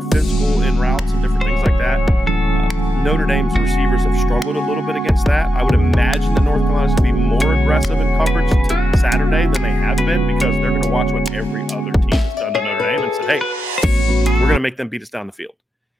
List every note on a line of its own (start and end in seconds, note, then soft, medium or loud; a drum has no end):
0.11 0.94 D1 loud
0.11 1.26 E3 medium
0.11 1.27 G#3 medium
0.11 1.27 A3 medium
0.11 1.27 C#4 medium
0.11 1.27 F#4 medium
0.11 12.08 F#5 medium
0.11 12.08 G#5 medium
0.11 12.08 C#6 medium
0.11 3.51 E6 medium
0.11 kick loud
0.11 crash medium
0.98 1.63 D1 loud
0.98 finger snap loud
1.41 2.23 C#5 loud
1.66 2.07 D1 loud
1.66 kick medium
2.08 3.51 D1 loud
2.08 kick medium
2.26 2.84 E3 medium
2.26 2.84 F#3 medium
2.26 2.85 A3 medium
2.26 2.85 C#4 medium
2.26 2.85 E4 medium
2.26 3.08 A4 medium
2.70 finger snap loud
3.11 3.42 E3 medium
3.11 3.42 G#3 medium
3.11 3.43 A3 medium
3.11 3.43 C#4 medium
3.11 3.43 F#4 medium
3.54 4.37 E1 loud
3.54 4.69 D3 medium
3.54 4.69 G#3 medium
3.54 4.70 B3 medium
3.54 4.70 C#4 medium
3.54 3.63 F4 medium
3.54 6.08 F#4 loud
3.63 4.74 F#4 medium
4.42 finger snap loud
5.09 5.26 E1 loud
5.09 kick medium
5.26 5.67 E1 loud
5.26 kick medium
5.69 5.93 E2 loud
5.69 6.27 D3 medium
5.69 6.27 G#3 medium
5.69 6.27 B3 medium
5.69 6.28 C#4 medium
5.69 6.28 G#4 medium
5.69 kick medium
5.94 6.35 E1 medium
5.94 kick medium
6.13 finger snap loud
6.37 6.81 E1 medium
6.37 kick medium
6.54 6.85 D3 medium
6.54 6.85 G#3 medium
6.54 6.85 B3 medium
6.54 6.86 C#4 medium
6.54 6.86 G#4 medium
6.80 6.97 D1 medium
6.97 7.42 E1 loud
6.97 8.12 D3 medium
6.97 8.12 G#3 medium
6.97 8.12 B3 medium
6.97 8.13 C#4 medium
6.97 8.13 F#4 medium
6.97 kick loud
6.97 closed hi-hat medium
7.40 7.81 B1 loud
7.40 8.27 C#5 loud
7.40 closed hi-hat medium
7.83 8.48 E1 loud
7.83 finger snap loud
7.83 closed hi-hat medium
8.26 8.71 B4 medium
8.26 closed hi-hat medium
8.51 8.92 E1 loud
8.51 kick medium
8.69 9.33 F#4 medium
8.69 closed hi-hat medium
8.93 11.47 E1 loud
8.93 kick medium
9.11 9.70 D3 medium
9.11 9.70 G#3 medium
9.11 9.70 B3 medium
9.11 9.71 C#4 medium
9.11 9.71 F#4 medium
9.11 closed hi-hat medium
9.33 9.55 E4 medium
9.55 9.99 G#4 medium
9.55 finger snap loud
9.55 closed hi-hat medium
9.97 10.28 D3 medium
9.97 10.28 G#3 medium
9.97 10.28 B3 medium
9.97 10.29 C#4 medium
9.97 10.29 F#4 medium
9.97 10.41 B4 medium
9.97 closed hi-hat medium
10.40 11.55 D3 medium
10.40 11.55 G#3 medium
10.40 11.55 B3 medium
10.40 11.56 C#4 medium
10.40 11.56 G#4 medium
10.40 11.23 C#5 medium
10.40 closed hi-hat medium
10.83 closed hi-hat medium
11.26 finger snap loud
11.26 closed hi-hat medium
11.69 closed hi-hat medium
11.94 12.11 E1 loud
11.94 kick loud
12.12 12.37 E5 medium
12.12 kick loud
12.12 snare medium
12.12 reverse cymbal medium
12.37 12.54 D5 medium
12.55 13.41 A4 medium
12.55 12.78 C#5 medium
12.80 12.97 B4 medium
12.98 13.22 G#4 medium
13.22 13.80 F#4 medium
13.41 13.51 B4 medium
13.78 13.83 C5 medium
13.83 14.57 A1 loud
13.83 13.99 E3 medium
13.83 13.99 A3 medium
13.83 14.00 B3 medium
13.83 14.00 C#4 medium
13.83 14.57 F#4 medium
13.83 14.00 F#4 medium
13.83 14.26 C#5 loud
13.83 14.57 F#5 medium
13.83 14.57 B5 medium
13.83 14.57 C#6 medium
13.83 kick loud
13.83 closed hi-hat medium
13.83 crash medium
14.08 14.57 E3 medium
14.08 14.57 A3 medium
14.08 14.57 B3 medium
14.08 14.57 C#4 medium
14.08 14.57 F#4 medium
14.26 14.57 A4 loud
14.26 closed hi-hat medium